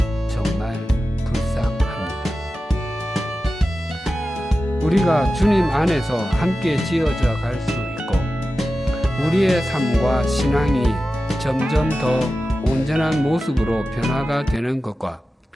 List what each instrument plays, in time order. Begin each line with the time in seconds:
Already playing: steel-string acoustic guitar A3 E4, pedal steel guitar A4 C#5 E5
0.00 upright bass A1, steel-string acoustic guitar A2, fiddle C#5, kick, closed hi-hat
0.28 steel-string acoustic guitar C#4, closed hi-hat
0.45 steel-string acoustic guitar E3, snare, closed hi-hat
0.73 steel-string acoustic guitar A3, closed hi-hat
0.89 upright bass E1, steel-string acoustic guitar E2 C#4, kick, closed hi-hat
1.18 steel-string acoustic guitar E4, closed hi-hat
1.34 steel-string acoustic guitar E3, fiddle C#5, snare, closed hi-hat
1.63 steel-string acoustic guitar C#4, kick, closed hi-hat
1.80 upright bass D2, steel-string acoustic guitar D3, pedal steel guitar A4 C#5 E5, fiddle D5, kick, closed hi-hat
2.03 pedal steel guitar D5
2.08 steel-string acoustic guitar F#4, pedal steel guitar F#5, closed hi-hat
2.25 steel-string acoustic guitar A3, fiddle E5, snare, closed hi-hat
2.54 steel-string acoustic guitar D4, fiddle D5, closed hi-hat
2.70 upright bass A1, steel-string acoustic guitar A2 F#4, fiddle D5, kick, closed hi-hat
2.99 steel-string acoustic guitar F#4, closed hi-hat
3.16 steel-string acoustic guitar A3, snare, closed hi-hat
3.44 steel-string acoustic guitar F#4, fiddle F#5, kick, closed hi-hat
3.61 steel-string acoustic guitar E2, upright bass E2, fiddle E5, kick, closed hi-hat
3.89 steel-string acoustic guitar B3, fiddle F#5, closed hi-hat
4.06 upright bass D2, steel-string acoustic guitar E3, pedal steel guitar A4 B4 F#5, fiddle G#5, snare, closed hi-hat
4.26 pedal steel guitar G#4
4.33 steel-string acoustic guitar G#3, pedal steel guitar E5, closed hi-hat
4.51 upright bass C#2, steel-string acoustic guitar B2 B3, kick, closed hi-hat
4.80 steel-string acoustic guitar G#4, closed hi-hat
4.96 upright bass B1, steel-string acoustic guitar E3, fiddle G#5, snare, closed hi-hat
5.25 steel-string acoustic guitar B3, kick, closed hi-hat
5.41 upright bass A1, pedal steel guitar G#4 B4 E5, fiddle A5, kick, closed hi-hat
5.63 pedal steel guitar A4
5.69 steel-string acoustic guitar C#4, pedal steel guitar C#5, closed hi-hat
5.87 steel-string acoustic guitar E3, fiddle F#5, snare, closed hi-hat
6.16 steel-string acoustic guitar A3, closed hi-hat
6.31 upright bass E1, steel-string acoustic guitar E2, fiddle E5, kick, closed hi-hat
6.35 steel-string acoustic guitar C#4
6.62 steel-string acoustic guitar E4, closed hi-hat
6.78 steel-string acoustic guitar E3, snare, closed hi-hat
7.05 steel-string acoustic guitar C#4, fiddle E5, kick, closed hi-hat
7.22 upright bass A1, steel-string acoustic guitar A2, kick, closed hi-hat
7.51 steel-string acoustic guitar C#4, closed hi-hat
7.68 steel-string acoustic guitar E3, pedal steel guitar E5, snare, closed hi-hat
7.97 steel-string acoustic guitar A3, pedal steel guitar F#5, closed hi-hat
8.13 upright bass E1, steel-string acoustic guitar E2 C#4, pedal steel guitar E5, kick, closed hi-hat
8.42 steel-string acoustic guitar E4, closed hi-hat
8.58 steel-string acoustic guitar E3, fiddle C#5, snare, closed hi-hat
8.87 steel-string acoustic guitar C#4, kick, closed hi-hat
9.04 upright bass E1, steel-string acoustic guitar E2, pedal steel guitar G#4 C#5 E5, fiddle E5, kick, closed hi-hat
9.30 steel-string acoustic guitar B3, pedal steel guitar B4, closed hi-hat
9.49 steel-string acoustic guitar E3, fiddle E5, snare, closed hi-hat
9.78 steel-string acoustic guitar G#3, closed hi-hat
9.94 upright bass B1, steel-string acoustic guitar B2 B3, fiddle C#5, kick, closed hi-hat
10.23 steel-string acoustic guitar G#4, closed hi-hat
10.39 steel-string acoustic guitar F#2, fiddle B4, snare, closed hi-hat
10.68 steel-string acoustic guitar G#2, kick, closed hi-hat
10.85 upright bass A1, steel-string acoustic guitar A2, pedal steel guitar A4 B4 E5, fiddle A4, kick, closed hi-hat
11.11 steel-string acoustic guitar C#4, pedal steel guitar C#5, closed hi-hat
11.29 steel-string acoustic guitar E3, snare, closed hi-hat
11.59 steel-string acoustic guitar A3, pedal steel guitar C#4 A4, closed hi-hat
11.75 upright bass E1, steel-string acoustic guitar E2 B3, pedal steel guitar C#4 A4, kick, closed hi-hat
11.90 pedal steel guitar A3 F#4, steel-string acoustic guitar C#4
12.04 pedal steel guitar A3 F#4, steel-string acoustic guitar E4, closed hi-hat
12.21 steel-string acoustic guitar E3, pedal steel guitar E4, snare, closed hi-hat
12.50 steel-string acoustic guitar C#4, kick, closed hi-hat
12.66 upright bass A1, steel-string acoustic guitar A2 E3 A3 C#4 E4, kick, crash
12.95 pedal steel guitar F#5, closed hi-hat
13.12 steel-string acoustic guitar E3, snare, closed hi-hat
13.41 steel-string acoustic guitar A3, pedal steel guitar E5
13.57 upright bass E1, steel-string acoustic guitar E2, pedal steel guitar C#5, kick, closed hi-hat
13.86 steel-string acoustic guitar C#4
14.02 steel-string acoustic guitar E3 A3, pedal steel guitar B4, snare, closed hi-hat
14.23 pedal steel guitar G#4
14.32 pedal steel guitar A4, closed hi-hat
14.47 upright bass A1, steel-string acoustic guitar A2, kick, closed hi-hat